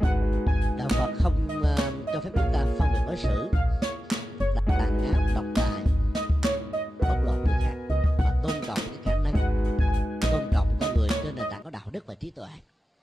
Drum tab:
HH |x-x-x---x-x-x-x-|x-x-x-x-x-x---x-|x-x-x-x-x-x-x-x-|x-x-x-x-x-x-x-x-|
CP |------x-----x---|------------x---|------x-----x---|------------x---|
SD |------o-----o---|----------o-o---|------o---o-o---|----------oro---|
BD |o--o----o--o----|o--o----o-------|o--o----o--o----|o--o---oo-------|

HH |x-x-x---x-x-x-x-|
CP |------x-----x---|
SD |------o---o-o---|
BD |o--o----o--o----|